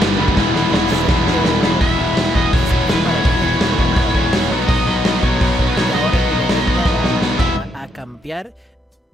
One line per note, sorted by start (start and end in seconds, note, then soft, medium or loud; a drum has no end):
0.00 0.17 G1 medium
0.00 0.17 G2 medium
0.00 0.17 D3 loud
0.00 0.18 G3 medium
0.00 0.19 B3 medium
0.00 0.19 D4 loud
0.00 snare loud
0.00 crash medium
0.18 0.35 F#1 medium
0.18 0.35 G2 medium
0.18 0.35 D3 medium
0.18 0.36 G3 loud
0.18 0.37 B3 loud
0.18 0.36 D4 medium
0.28 kick medium
0.34 0.53 E1 loud
0.34 0.51 E2 loud
0.34 0.51 B2 medium
0.34 0.52 E3 loud
0.34 0.52 G#3 loud
0.34 0.53 B3 loud
0.34 0.53 E4 loud
0.34 kick loud
0.34 snare medium
0.52 0.71 E1 medium
0.52 0.70 E2 medium
0.52 0.71 B2 loud
0.52 0.70 E3 loud
0.52 0.71 G#3 loud
0.52 0.71 B3 loud
0.52 0.71 E4 loud
0.52 snare medium
0.71 0.88 E1 medium
0.71 0.88 E2 medium
0.71 0.89 B2 medium
0.71 0.88 E3 medium
0.71 0.89 G#3 loud
0.71 0.89 B3 loud
0.71 0.89 E4 loud
0.71 snare medium
0.89 1.07 E1 loud
0.89 1.07 E2 medium
0.89 1.07 B2 medium
0.89 1.05 E3 medium
0.89 1.06 G#3 medium
0.89 1.06 B3 loud
0.89 1.06 E4 loud
0.89 snare medium
1.06 1.25 E1 loud
1.06 1.25 E2 loud
1.06 1.26 B2 loud
1.06 1.24 E3 medium
1.06 1.24 G#3 loud
1.06 1.24 B3 loud
1.06 1.25 E4 loud
1.06 kick loud
1.06 snare loud
1.25 1.43 E1 medium
1.25 1.43 E2 medium
1.25 1.44 B2 loud
1.25 1.42 E3 loud
1.25 1.42 G#3 medium
1.25 1.43 B3 medium
1.25 1.43 E4 loud
1.25 snare medium
1.43 1.61 E1 loud
1.43 1.60 E2 medium
1.43 1.61 B2 loud
1.43 1.61 E3 medium
1.43 1.61 G#3 medium
1.43 1.62 B3 medium
1.43 1.62 E4 medium
1.43 snare loud
1.61 1.80 E1 medium
1.61 1.78 E2 medium
1.61 1.79 B2 medium
1.61 1.79 E3 medium
1.61 1.79 G#3 medium
1.61 1.79 B3 medium
1.61 1.80 E4 loud
1.61 snare medium
1.79 1.95 E1 medium
1.79 1.98 E2 medium
1.79 1.97 B2 loud
1.79 1.98 E3 loud
1.79 1.99 G#3 medium
1.79 2.00 B3 loud
1.79 2.00 E4 loud
1.79 2.34 E5 loud
1.79 kick loud
1.79 open hi-hat medium
1.98 2.13 E1 medium
1.98 2.16 E2 medium
1.98 2.16 B2 medium
1.98 2.16 E3 loud
1.98 2.16 G#3 medium
1.98 2.17 B3 medium
1.98 2.18 E4 medium
2.16 2.30 E1 medium
2.16 2.32 E2 medium
2.16 2.33 B2 medium
2.16 2.34 E3 medium
2.16 2.34 G#3 medium
2.16 2.36 B3 medium
2.16 2.36 E4 medium
2.16 snare loud
2.16 open hi-hat soft
2.34 2.49 E1 medium
2.34 2.52 E2 loud
2.34 2.52 B2 loud
2.34 2.53 E3 medium
2.34 2.53 G#3 medium
2.34 2.54 B3 loud
2.34 2.54 E4 loud
2.34 2.51 D#5 medium
2.34 kick medium
2.53 2.67 E1 medium
2.53 2.68 E2 medium
2.53 2.69 B2 medium
2.53 2.70 E3 medium
2.53 2.70 G#3 medium
2.53 2.72 B3 medium
2.53 2.71 E4 medium
2.53 2.86 C#5 medium
2.53 kick loud
2.53 open hi-hat medium
2.70 2.85 E1 medium
2.70 2.85 E2 medium
2.70 2.86 B2 loud
2.70 2.87 E3 medium
2.70 2.88 G#3 medium
2.70 2.89 B3 loud
2.70 2.89 E4 loud
2.70 kick medium
2.86 3.02 E1 medium
2.86 3.04 E2 medium
2.86 3.05 B2 medium
2.86 3.05 E3 medium
2.86 3.06 G#3 medium
2.86 3.07 B3 medium
2.86 3.07 E4 medium
2.86 3.06 B4 medium
2.86 snare loud
2.86 open hi-hat medium
3.05 3.20 E1 medium
3.05 3.22 E2 medium
3.05 3.23 B2 medium
3.05 3.23 E3 medium
3.05 3.24 G#3 medium
3.05 3.26 B3 medium
3.05 3.24 E4 medium
3.05 4.50 C#5 loud
3.23 3.39 E1 medium
3.23 3.41 E2 loud
3.23 3.41 B2 loud
3.23 3.41 E3 medium
3.23 3.42 G#3 medium
3.23 3.43 B3 loud
3.23 3.42 E4 loud
3.23 kick loud
3.23 open hi-hat medium
3.42 3.56 E1 medium
3.42 3.58 E2 medium
3.42 3.58 B2 medium
3.42 3.60 E3 medium
3.42 3.60 G#3 medium
3.42 3.62 B3 medium
3.42 3.62 E4 loud
3.59 3.74 E1 medium
3.59 3.76 E2 medium
3.59 3.77 B2 medium
3.59 3.78 E3 medium
3.59 3.79 G#3 medium
3.59 3.80 B3 medium
3.59 snare loud
3.59 open hi-hat medium
3.63 3.79 E4 medium
3.78 3.93 E1 medium
3.78 3.95 E2 medium
3.78 3.96 B2 loud
3.78 3.97 E3 loud
3.78 3.98 G#3 loud
3.78 3.99 B3 loud
3.78 3.98 E4 loud
3.78 kick medium
3.96 4.13 E2 medium
3.96 4.14 B2 medium
3.96 4.14 E3 medium
3.96 4.14 G#3 medium
3.96 4.15 B3 medium
3.96 4.15 E4 medium
3.96 kick loud
3.96 open hi-hat medium
4.14 4.29 E1 medium
4.14 4.30 E2 loud
4.14 4.31 B2 medium
4.14 4.32 E3 medium
4.14 4.32 G#3 medium
4.14 4.33 B3 loud
4.14 4.33 E4 loud
4.14 kick medium
4.31 4.47 E1 medium
4.31 4.48 E2 medium
4.31 4.49 B2 medium
4.31 4.49 E3 medium
4.31 4.50 G#3 medium
4.31 4.52 B3 medium
4.31 4.50 E4 medium
4.31 snare loud
4.31 open hi-hat medium
4.51 4.64 B1 medium
4.51 4.68 B2 loud
4.51 4.68 D#3 loud
4.51 4.70 F#3 loud
4.51 4.70 B3 loud
4.51 4.70 D#4 loud
4.67 4.82 B1 medium
4.67 4.86 B2 medium
4.67 4.87 D#3 medium
4.67 4.88 F#3 loud
4.67 4.88 B3 loud
4.67 4.89 D#4 loud
4.67 5.23 D#5 loud
4.67 kick loud
4.67 open hi-hat medium
4.87 5.00 B1 medium
4.87 5.04 B2 loud
4.87 5.04 D#3 medium
4.87 5.05 F#3 loud
4.87 5.06 B3 loud
4.87 5.06 D#4 loud
5.05 5.19 B1 medium
5.05 5.22 B2 medium
5.05 5.22 D#3 medium
5.05 5.23 F#3 medium
5.05 5.24 B3 medium
5.05 5.24 D#4 medium
5.05 snare loud
5.05 open hi-hat medium
5.23 5.37 B1 medium
5.23 5.41 B2 loud
5.23 5.41 D#3 medium
5.23 5.42 F#3 loud
5.23 5.43 B3 loud
5.23 5.43 D#4 loud
5.23 5.67 C#5 loud
5.23 kick medium
5.41 5.55 B1 medium
5.41 5.57 B2 medium
5.41 5.58 D#3 medium
5.41 5.58 F#3 medium
5.41 5.59 B3 medium
5.41 5.59 D#4 loud
5.41 kick loud
5.41 open hi-hat medium
5.58 5.73 B1 medium
5.58 5.76 B2 medium
5.58 5.76 D#3 medium
5.58 5.77 F#3 medium
5.58 5.78 B3 medium
5.58 5.77 D#4 loud
5.58 kick medium
5.67 5.75 B4 medium
5.76 5.90 B1 medium
5.76 5.94 B2 medium
5.76 5.95 D#3 medium
5.76 5.95 F#3 medium
5.76 5.97 B3 medium
5.76 5.96 D#4 medium
5.76 5.92 C#5 medium
5.76 snare loud
5.76 open hi-hat medium
5.92 6.08 B1 medium
5.92 6.12 B2 medium
5.92 7.15 D#5 medium
5.96 6.12 D#3 medium
5.96 6.13 F#3 medium
5.96 6.13 B3 medium
5.96 6.13 D#4 medium
6.13 6.27 B1 medium
6.13 6.29 B2 medium
6.13 6.30 D#3 medium
6.13 6.30 F#3 medium
6.13 6.31 B3 loud
6.13 6.31 D#4 loud
6.13 kick loud
6.13 open hi-hat soft
6.30 6.45 B1 medium
6.30 6.47 B2 medium
6.30 6.47 D#3 medium
6.30 6.48 F#3 medium
6.30 6.49 B3 medium
6.30 6.49 D#4 medium
6.48 6.63 B1 medium
6.48 6.65 B2 medium
6.48 6.66 D#3 medium
6.48 6.66 F#3 medium
6.48 6.67 B3 medium
6.48 6.67 D#4 medium
6.48 snare loud
6.48 open hi-hat medium
6.66 6.81 B1 medium
6.66 6.83 B2 medium
6.66 6.84 D#3 medium
6.66 6.85 F#3 medium
6.66 6.85 B3 loud
6.66 6.85 D#4 loud
6.66 kick medium
6.84 6.99 B1 medium
6.84 7.00 B2 medium
6.84 7.01 D#3 medium
6.84 7.01 F#3 medium
6.84 7.02 B3 medium
6.84 7.03 D#4 medium
6.84 kick loud
6.84 snare medium
7.01 7.17 B1 medium
7.01 7.19 B2 medium
7.01 7.20 D#3 medium
7.01 7.20 F#3 medium
7.01 7.21 B3 medium
7.01 7.21 D#4 medium
7.01 snare medium
7.20 7.35 B1 medium
7.20 7.38 B2 medium
7.20 7.38 D#3 medium
7.20 7.39 F#3 medium
7.20 7.38 B3 medium
7.20 7.39 D#4 medium
7.20 snare medium
7.38 7.55 E1 medium
7.38 7.52 E2 medium
7.38 7.53 B2 medium
7.38 7.53 E3 medium
7.38 7.53 G#3 medium
7.38 7.53 B3 medium
7.38 7.53 E4 medium
7.38 7.55 E5 medium
7.38 kick medium
7.38 crash medium